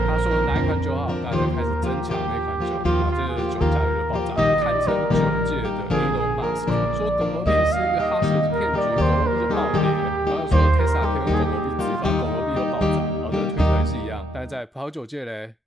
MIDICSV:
0, 0, Header, 1, 5, 480
1, 0, Start_track
1, 0, Key_signature, -3, "major"
1, 0, Tempo, 511073
1, 1242, Time_signature, 6, 3, 24, 8
1, 13722, End_track
2, 0, Start_track
2, 0, Title_t, "Trumpet"
2, 0, Program_c, 0, 56
2, 0, Note_on_c, 0, 70, 94
2, 1008, Note_off_c, 0, 70, 0
2, 1255, Note_on_c, 0, 72, 78
2, 1362, Note_off_c, 0, 72, 0
2, 1484, Note_on_c, 0, 70, 72
2, 1707, Note_off_c, 0, 70, 0
2, 1741, Note_on_c, 0, 67, 61
2, 1956, Note_off_c, 0, 67, 0
2, 1972, Note_on_c, 0, 67, 83
2, 2650, Note_off_c, 0, 67, 0
2, 2679, Note_on_c, 0, 65, 80
2, 2907, Note_off_c, 0, 65, 0
2, 2922, Note_on_c, 0, 65, 84
2, 3080, Note_off_c, 0, 65, 0
2, 3086, Note_on_c, 0, 68, 45
2, 3165, Note_on_c, 0, 67, 72
2, 3180, Note_off_c, 0, 68, 0
2, 3389, Note_on_c, 0, 70, 92
2, 3403, Note_off_c, 0, 67, 0
2, 3927, Note_off_c, 0, 70, 0
2, 4101, Note_on_c, 0, 75, 106
2, 4340, Note_on_c, 0, 74, 91
2, 4354, Note_off_c, 0, 75, 0
2, 4579, Note_on_c, 0, 70, 78
2, 4593, Note_off_c, 0, 74, 0
2, 4814, Note_off_c, 0, 70, 0
2, 4820, Note_on_c, 0, 70, 91
2, 5262, Note_off_c, 0, 70, 0
2, 5552, Note_on_c, 0, 68, 89
2, 5778, Note_off_c, 0, 68, 0
2, 5809, Note_on_c, 0, 68, 85
2, 6035, Note_on_c, 0, 70, 78
2, 6049, Note_off_c, 0, 68, 0
2, 6296, Note_on_c, 0, 74, 94
2, 6310, Note_off_c, 0, 70, 0
2, 6830, Note_off_c, 0, 74, 0
2, 7009, Note_on_c, 0, 75, 104
2, 7254, Note_on_c, 0, 77, 93
2, 7268, Note_off_c, 0, 75, 0
2, 7488, Note_off_c, 0, 77, 0
2, 7517, Note_on_c, 0, 75, 82
2, 7950, Note_off_c, 0, 75, 0
2, 7999, Note_on_c, 0, 70, 92
2, 8205, Note_off_c, 0, 70, 0
2, 8233, Note_on_c, 0, 74, 79
2, 8469, Note_on_c, 0, 72, 85
2, 8483, Note_off_c, 0, 74, 0
2, 8706, Note_on_c, 0, 70, 87
2, 8720, Note_off_c, 0, 72, 0
2, 8955, Note_on_c, 0, 68, 75
2, 8969, Note_off_c, 0, 70, 0
2, 9185, Note_on_c, 0, 67, 96
2, 9199, Note_off_c, 0, 68, 0
2, 9713, Note_off_c, 0, 67, 0
2, 9889, Note_on_c, 0, 72, 96
2, 10141, Note_on_c, 0, 70, 89
2, 10155, Note_off_c, 0, 72, 0
2, 10378, Note_on_c, 0, 67, 76
2, 10392, Note_off_c, 0, 70, 0
2, 10605, Note_off_c, 0, 67, 0
2, 10613, Note_on_c, 0, 67, 91
2, 10652, Note_on_c, 0, 68, 80
2, 10666, Note_off_c, 0, 67, 0
2, 10738, Note_on_c, 0, 67, 77
2, 10752, Note_off_c, 0, 68, 0
2, 11086, Note_on_c, 0, 65, 71
2, 11100, Note_off_c, 0, 67, 0
2, 11309, Note_off_c, 0, 65, 0
2, 11315, Note_on_c, 0, 63, 85
2, 12480, Note_off_c, 0, 63, 0
2, 12747, Note_on_c, 0, 63, 80
2, 12980, Note_off_c, 0, 63, 0
2, 13722, End_track
3, 0, Start_track
3, 0, Title_t, "Violin section"
3, 0, Program_c, 1, 48
3, 0, Note_on_c, 1, 58, 55
3, 0, Note_on_c, 1, 62, 60
3, 0, Note_on_c, 1, 72, 71
3, 1207, Note_off_c, 1, 58, 0
3, 1213, Note_off_c, 1, 72, 0
3, 1218, Note_off_c, 1, 62, 0
3, 13722, End_track
4, 0, Start_track
4, 0, Title_t, "Nylon-string guitar"
4, 0, Program_c, 2, 24
4, 285, Note_on_c, 2, 53, 39
4, 289, Note_on_c, 2, 60, 48
4, 293, Note_on_c, 2, 70, 50
4, 295, Note_on_c, 2, 62, 45
4, 425, Note_off_c, 2, 53, 0
4, 427, Note_off_c, 2, 60, 0
4, 430, Note_off_c, 2, 62, 0
4, 430, Note_off_c, 2, 70, 0
4, 518, Note_on_c, 2, 46, 63
4, 520, Note_on_c, 2, 50, 62
4, 520, Note_on_c, 2, 53, 60
4, 522, Note_on_c, 2, 60, 71
4, 523, Note_on_c, 2, 62, 66
4, 527, Note_on_c, 2, 70, 65
4, 666, Note_off_c, 2, 46, 0
4, 667, Note_off_c, 2, 50, 0
4, 667, Note_off_c, 2, 53, 0
4, 668, Note_off_c, 2, 60, 0
4, 668, Note_off_c, 2, 62, 0
4, 670, Note_off_c, 2, 70, 0
4, 1014, Note_on_c, 2, 53, 53
4, 1021, Note_on_c, 2, 60, 52
4, 1028, Note_on_c, 2, 62, 49
4, 1028, Note_on_c, 2, 70, 61
4, 1152, Note_off_c, 2, 53, 0
4, 1155, Note_off_c, 2, 60, 0
4, 1159, Note_off_c, 2, 62, 0
4, 1159, Note_off_c, 2, 70, 0
4, 1231, Note_on_c, 2, 51, 60
4, 1242, Note_on_c, 2, 53, 66
4, 1245, Note_on_c, 2, 67, 76
4, 1246, Note_on_c, 2, 65, 76
4, 1247, Note_on_c, 2, 58, 73
4, 1384, Note_off_c, 2, 51, 0
4, 1389, Note_off_c, 2, 53, 0
4, 1391, Note_off_c, 2, 65, 0
4, 1391, Note_off_c, 2, 67, 0
4, 1392, Note_off_c, 2, 58, 0
4, 1714, Note_on_c, 2, 53, 58
4, 1723, Note_on_c, 2, 58, 43
4, 1724, Note_on_c, 2, 65, 44
4, 1735, Note_on_c, 2, 67, 47
4, 1863, Note_off_c, 2, 53, 0
4, 1868, Note_off_c, 2, 58, 0
4, 1868, Note_off_c, 2, 65, 0
4, 1874, Note_off_c, 2, 67, 0
4, 1965, Note_on_c, 2, 53, 65
4, 1968, Note_on_c, 2, 58, 64
4, 1969, Note_on_c, 2, 51, 52
4, 1981, Note_on_c, 2, 65, 69
4, 1982, Note_on_c, 2, 67, 70
4, 2112, Note_off_c, 2, 53, 0
4, 2113, Note_off_c, 2, 58, 0
4, 2114, Note_off_c, 2, 51, 0
4, 2120, Note_off_c, 2, 65, 0
4, 2121, Note_off_c, 2, 67, 0
4, 2443, Note_on_c, 2, 53, 52
4, 2452, Note_on_c, 2, 58, 53
4, 2456, Note_on_c, 2, 67, 57
4, 2461, Note_on_c, 2, 65, 53
4, 2587, Note_off_c, 2, 53, 0
4, 2592, Note_off_c, 2, 58, 0
4, 2594, Note_off_c, 2, 67, 0
4, 2597, Note_off_c, 2, 65, 0
4, 2673, Note_on_c, 2, 51, 68
4, 2677, Note_on_c, 2, 53, 73
4, 2679, Note_on_c, 2, 58, 80
4, 2680, Note_on_c, 2, 65, 82
4, 2684, Note_on_c, 2, 67, 91
4, 2824, Note_off_c, 2, 51, 0
4, 2827, Note_off_c, 2, 53, 0
4, 2828, Note_off_c, 2, 58, 0
4, 2828, Note_off_c, 2, 65, 0
4, 2830, Note_off_c, 2, 67, 0
4, 3161, Note_on_c, 2, 53, 53
4, 3170, Note_on_c, 2, 58, 52
4, 3175, Note_on_c, 2, 65, 51
4, 3182, Note_on_c, 2, 67, 57
4, 3303, Note_off_c, 2, 53, 0
4, 3307, Note_off_c, 2, 58, 0
4, 3309, Note_off_c, 2, 65, 0
4, 3313, Note_off_c, 2, 67, 0
4, 3388, Note_on_c, 2, 51, 66
4, 3389, Note_on_c, 2, 58, 63
4, 3395, Note_on_c, 2, 53, 62
4, 3395, Note_on_c, 2, 67, 73
4, 3399, Note_on_c, 2, 65, 75
4, 3537, Note_off_c, 2, 51, 0
4, 3537, Note_off_c, 2, 58, 0
4, 3540, Note_off_c, 2, 53, 0
4, 3540, Note_off_c, 2, 67, 0
4, 3542, Note_off_c, 2, 65, 0
4, 3878, Note_on_c, 2, 53, 52
4, 3885, Note_on_c, 2, 58, 64
4, 3892, Note_on_c, 2, 65, 51
4, 3901, Note_on_c, 2, 67, 68
4, 4015, Note_off_c, 2, 53, 0
4, 4019, Note_off_c, 2, 58, 0
4, 4023, Note_off_c, 2, 65, 0
4, 4027, Note_off_c, 2, 67, 0
4, 4110, Note_on_c, 2, 51, 80
4, 4111, Note_on_c, 2, 58, 73
4, 4112, Note_on_c, 2, 46, 76
4, 4113, Note_on_c, 2, 55, 73
4, 4117, Note_on_c, 2, 63, 85
4, 4121, Note_on_c, 2, 67, 94
4, 4254, Note_off_c, 2, 51, 0
4, 4254, Note_off_c, 2, 58, 0
4, 4255, Note_off_c, 2, 46, 0
4, 4255, Note_off_c, 2, 55, 0
4, 4257, Note_off_c, 2, 63, 0
4, 4259, Note_off_c, 2, 67, 0
4, 4573, Note_on_c, 2, 55, 57
4, 4575, Note_on_c, 2, 58, 54
4, 4585, Note_on_c, 2, 63, 62
4, 4585, Note_on_c, 2, 67, 62
4, 4722, Note_off_c, 2, 55, 0
4, 4722, Note_off_c, 2, 58, 0
4, 4727, Note_off_c, 2, 63, 0
4, 4728, Note_off_c, 2, 67, 0
4, 4793, Note_on_c, 2, 46, 73
4, 4794, Note_on_c, 2, 51, 70
4, 4795, Note_on_c, 2, 55, 75
4, 4801, Note_on_c, 2, 58, 83
4, 4804, Note_on_c, 2, 63, 64
4, 4809, Note_on_c, 2, 67, 81
4, 4955, Note_off_c, 2, 46, 0
4, 4955, Note_off_c, 2, 51, 0
4, 4956, Note_off_c, 2, 55, 0
4, 4959, Note_off_c, 2, 58, 0
4, 4960, Note_off_c, 2, 63, 0
4, 4963, Note_off_c, 2, 67, 0
4, 5289, Note_on_c, 2, 55, 49
4, 5293, Note_on_c, 2, 58, 59
4, 5304, Note_on_c, 2, 67, 57
4, 5307, Note_on_c, 2, 63, 64
4, 5441, Note_off_c, 2, 55, 0
4, 5443, Note_off_c, 2, 58, 0
4, 5449, Note_off_c, 2, 67, 0
4, 5450, Note_off_c, 2, 63, 0
4, 5541, Note_on_c, 2, 46, 78
4, 5543, Note_on_c, 2, 53, 84
4, 5549, Note_on_c, 2, 50, 72
4, 5552, Note_on_c, 2, 70, 84
4, 5553, Note_on_c, 2, 58, 74
4, 5553, Note_on_c, 2, 62, 87
4, 5691, Note_off_c, 2, 46, 0
4, 5692, Note_off_c, 2, 53, 0
4, 5695, Note_off_c, 2, 50, 0
4, 5697, Note_off_c, 2, 58, 0
4, 5697, Note_off_c, 2, 62, 0
4, 5697, Note_off_c, 2, 70, 0
4, 6020, Note_on_c, 2, 53, 51
4, 6034, Note_on_c, 2, 58, 52
4, 6041, Note_on_c, 2, 62, 48
4, 6045, Note_on_c, 2, 70, 63
4, 6170, Note_off_c, 2, 53, 0
4, 6177, Note_off_c, 2, 58, 0
4, 6180, Note_off_c, 2, 62, 0
4, 6182, Note_off_c, 2, 70, 0
4, 6264, Note_on_c, 2, 46, 57
4, 6266, Note_on_c, 2, 50, 55
4, 6269, Note_on_c, 2, 58, 74
4, 6269, Note_on_c, 2, 62, 66
4, 6273, Note_on_c, 2, 53, 66
4, 6276, Note_on_c, 2, 70, 67
4, 6416, Note_off_c, 2, 46, 0
4, 6417, Note_off_c, 2, 50, 0
4, 6419, Note_off_c, 2, 58, 0
4, 6419, Note_off_c, 2, 62, 0
4, 6421, Note_off_c, 2, 53, 0
4, 6422, Note_off_c, 2, 70, 0
4, 6760, Note_on_c, 2, 53, 51
4, 6770, Note_on_c, 2, 58, 56
4, 6772, Note_on_c, 2, 62, 49
4, 6776, Note_on_c, 2, 70, 48
4, 6903, Note_off_c, 2, 53, 0
4, 6908, Note_off_c, 2, 58, 0
4, 6909, Note_off_c, 2, 62, 0
4, 6911, Note_off_c, 2, 70, 0
4, 7013, Note_on_c, 2, 51, 71
4, 7013, Note_on_c, 2, 58, 73
4, 7019, Note_on_c, 2, 63, 77
4, 7021, Note_on_c, 2, 55, 83
4, 7023, Note_on_c, 2, 67, 76
4, 7153, Note_off_c, 2, 51, 0
4, 7153, Note_off_c, 2, 58, 0
4, 7156, Note_off_c, 2, 63, 0
4, 7157, Note_off_c, 2, 55, 0
4, 7158, Note_off_c, 2, 67, 0
4, 7490, Note_on_c, 2, 55, 50
4, 7494, Note_on_c, 2, 58, 53
4, 7501, Note_on_c, 2, 63, 46
4, 7511, Note_on_c, 2, 67, 52
4, 7629, Note_off_c, 2, 55, 0
4, 7631, Note_off_c, 2, 58, 0
4, 7635, Note_off_c, 2, 63, 0
4, 7640, Note_off_c, 2, 67, 0
4, 7721, Note_on_c, 2, 51, 66
4, 7721, Note_on_c, 2, 55, 69
4, 7722, Note_on_c, 2, 58, 66
4, 7731, Note_on_c, 2, 63, 76
4, 7739, Note_on_c, 2, 67, 70
4, 7868, Note_off_c, 2, 51, 0
4, 7868, Note_off_c, 2, 55, 0
4, 7868, Note_off_c, 2, 58, 0
4, 7873, Note_off_c, 2, 63, 0
4, 7877, Note_off_c, 2, 67, 0
4, 8196, Note_on_c, 2, 55, 56
4, 8208, Note_on_c, 2, 58, 48
4, 8209, Note_on_c, 2, 63, 53
4, 8220, Note_on_c, 2, 67, 67
4, 8343, Note_off_c, 2, 55, 0
4, 8349, Note_off_c, 2, 58, 0
4, 8349, Note_off_c, 2, 63, 0
4, 8355, Note_off_c, 2, 67, 0
4, 8418, Note_on_c, 2, 51, 70
4, 8425, Note_on_c, 2, 55, 72
4, 8428, Note_on_c, 2, 58, 68
4, 8431, Note_on_c, 2, 63, 86
4, 8434, Note_on_c, 2, 67, 86
4, 8577, Note_off_c, 2, 51, 0
4, 8580, Note_off_c, 2, 55, 0
4, 8582, Note_off_c, 2, 58, 0
4, 8584, Note_off_c, 2, 63, 0
4, 8585, Note_off_c, 2, 67, 0
4, 8921, Note_on_c, 2, 55, 49
4, 8927, Note_on_c, 2, 63, 59
4, 8930, Note_on_c, 2, 67, 60
4, 8933, Note_on_c, 2, 58, 57
4, 9065, Note_off_c, 2, 55, 0
4, 9068, Note_off_c, 2, 63, 0
4, 9069, Note_off_c, 2, 67, 0
4, 9071, Note_off_c, 2, 58, 0
4, 9145, Note_on_c, 2, 51, 73
4, 9146, Note_on_c, 2, 55, 70
4, 9149, Note_on_c, 2, 58, 70
4, 9156, Note_on_c, 2, 63, 70
4, 9156, Note_on_c, 2, 67, 77
4, 9300, Note_off_c, 2, 51, 0
4, 9300, Note_off_c, 2, 55, 0
4, 9302, Note_off_c, 2, 58, 0
4, 9305, Note_off_c, 2, 63, 0
4, 9305, Note_off_c, 2, 67, 0
4, 9632, Note_on_c, 2, 55, 57
4, 9640, Note_on_c, 2, 58, 60
4, 9643, Note_on_c, 2, 67, 65
4, 9648, Note_on_c, 2, 63, 54
4, 9779, Note_off_c, 2, 55, 0
4, 9783, Note_off_c, 2, 58, 0
4, 9785, Note_off_c, 2, 67, 0
4, 9787, Note_off_c, 2, 63, 0
4, 9872, Note_on_c, 2, 55, 82
4, 9874, Note_on_c, 2, 51, 78
4, 9875, Note_on_c, 2, 58, 88
4, 9879, Note_on_c, 2, 63, 92
4, 9881, Note_on_c, 2, 67, 78
4, 10022, Note_off_c, 2, 55, 0
4, 10023, Note_off_c, 2, 51, 0
4, 10023, Note_off_c, 2, 58, 0
4, 10026, Note_off_c, 2, 63, 0
4, 10027, Note_off_c, 2, 67, 0
4, 10343, Note_on_c, 2, 55, 52
4, 10351, Note_on_c, 2, 58, 52
4, 10355, Note_on_c, 2, 63, 59
4, 10362, Note_on_c, 2, 67, 64
4, 10493, Note_off_c, 2, 55, 0
4, 10497, Note_off_c, 2, 58, 0
4, 10499, Note_off_c, 2, 63, 0
4, 10503, Note_off_c, 2, 67, 0
4, 10581, Note_on_c, 2, 51, 62
4, 10582, Note_on_c, 2, 55, 59
4, 10585, Note_on_c, 2, 58, 73
4, 10586, Note_on_c, 2, 63, 83
4, 10586, Note_on_c, 2, 67, 65
4, 10734, Note_off_c, 2, 51, 0
4, 10734, Note_off_c, 2, 55, 0
4, 10736, Note_off_c, 2, 58, 0
4, 10736, Note_off_c, 2, 63, 0
4, 10736, Note_off_c, 2, 67, 0
4, 11071, Note_on_c, 2, 55, 60
4, 11071, Note_on_c, 2, 63, 60
4, 11076, Note_on_c, 2, 58, 59
4, 11083, Note_on_c, 2, 67, 62
4, 11214, Note_off_c, 2, 55, 0
4, 11214, Note_off_c, 2, 63, 0
4, 11216, Note_off_c, 2, 58, 0
4, 11220, Note_off_c, 2, 67, 0
4, 11300, Note_on_c, 2, 51, 75
4, 11305, Note_on_c, 2, 55, 81
4, 11317, Note_on_c, 2, 58, 86
4, 11317, Note_on_c, 2, 67, 83
4, 11318, Note_on_c, 2, 63, 77
4, 11451, Note_off_c, 2, 51, 0
4, 11454, Note_off_c, 2, 55, 0
4, 11460, Note_off_c, 2, 58, 0
4, 11460, Note_off_c, 2, 63, 0
4, 11460, Note_off_c, 2, 67, 0
4, 11788, Note_on_c, 2, 55, 44
4, 11799, Note_on_c, 2, 63, 54
4, 11801, Note_on_c, 2, 58, 48
4, 11801, Note_on_c, 2, 67, 65
4, 11933, Note_off_c, 2, 55, 0
4, 11938, Note_off_c, 2, 63, 0
4, 11939, Note_off_c, 2, 58, 0
4, 11939, Note_off_c, 2, 67, 0
4, 12031, Note_on_c, 2, 55, 69
4, 12032, Note_on_c, 2, 58, 74
4, 12034, Note_on_c, 2, 63, 86
4, 12037, Note_on_c, 2, 51, 68
4, 12043, Note_on_c, 2, 67, 90
4, 12178, Note_off_c, 2, 55, 0
4, 12178, Note_off_c, 2, 58, 0
4, 12179, Note_off_c, 2, 63, 0
4, 12181, Note_off_c, 2, 51, 0
4, 12183, Note_off_c, 2, 67, 0
4, 12510, Note_on_c, 2, 55, 64
4, 12525, Note_on_c, 2, 58, 63
4, 12525, Note_on_c, 2, 67, 67
4, 12530, Note_on_c, 2, 63, 57
4, 12657, Note_off_c, 2, 55, 0
4, 12664, Note_off_c, 2, 58, 0
4, 12664, Note_off_c, 2, 67, 0
4, 12667, Note_off_c, 2, 63, 0
4, 12753, Note_on_c, 2, 51, 82
4, 12761, Note_on_c, 2, 55, 85
4, 12769, Note_on_c, 2, 58, 86
4, 12770, Note_on_c, 2, 63, 88
4, 12777, Note_on_c, 2, 67, 74
4, 12952, Note_off_c, 2, 51, 0
4, 12956, Note_off_c, 2, 55, 0
4, 12960, Note_off_c, 2, 58, 0
4, 12960, Note_off_c, 2, 63, 0
4, 12964, Note_off_c, 2, 67, 0
4, 13722, End_track
5, 0, Start_track
5, 0, Title_t, "Upright bass"
5, 0, Program_c, 3, 32
5, 0, Note_on_c, 3, 34, 87
5, 517, Note_off_c, 3, 34, 0
5, 517, Note_on_c, 3, 41, 71
5, 988, Note_off_c, 3, 41, 0
5, 1237, Note_on_c, 3, 39, 86
5, 1708, Note_off_c, 3, 39, 0
5, 1954, Note_on_c, 3, 39, 72
5, 2425, Note_off_c, 3, 39, 0
5, 2676, Note_on_c, 3, 39, 72
5, 3142, Note_off_c, 3, 39, 0
5, 3392, Note_on_c, 3, 39, 73
5, 3855, Note_off_c, 3, 39, 0
5, 4107, Note_on_c, 3, 34, 80
5, 4572, Note_off_c, 3, 34, 0
5, 4821, Note_on_c, 3, 34, 84
5, 5291, Note_off_c, 3, 34, 0
5, 5543, Note_on_c, 3, 34, 82
5, 6016, Note_off_c, 3, 34, 0
5, 6270, Note_on_c, 3, 34, 72
5, 6742, Note_off_c, 3, 34, 0
5, 7004, Note_on_c, 3, 39, 81
5, 7472, Note_off_c, 3, 39, 0
5, 7722, Note_on_c, 3, 39, 74
5, 8190, Note_off_c, 3, 39, 0
5, 8447, Note_on_c, 3, 39, 92
5, 8913, Note_off_c, 3, 39, 0
5, 9155, Note_on_c, 3, 39, 84
5, 9624, Note_off_c, 3, 39, 0
5, 9879, Note_on_c, 3, 39, 95
5, 10345, Note_off_c, 3, 39, 0
5, 10606, Note_on_c, 3, 39, 89
5, 11067, Note_off_c, 3, 39, 0
5, 11315, Note_on_c, 3, 39, 86
5, 11781, Note_off_c, 3, 39, 0
5, 12030, Note_on_c, 3, 39, 82
5, 12502, Note_off_c, 3, 39, 0
5, 12760, Note_on_c, 3, 39, 86
5, 12988, Note_off_c, 3, 39, 0
5, 13722, End_track
0, 0, End_of_file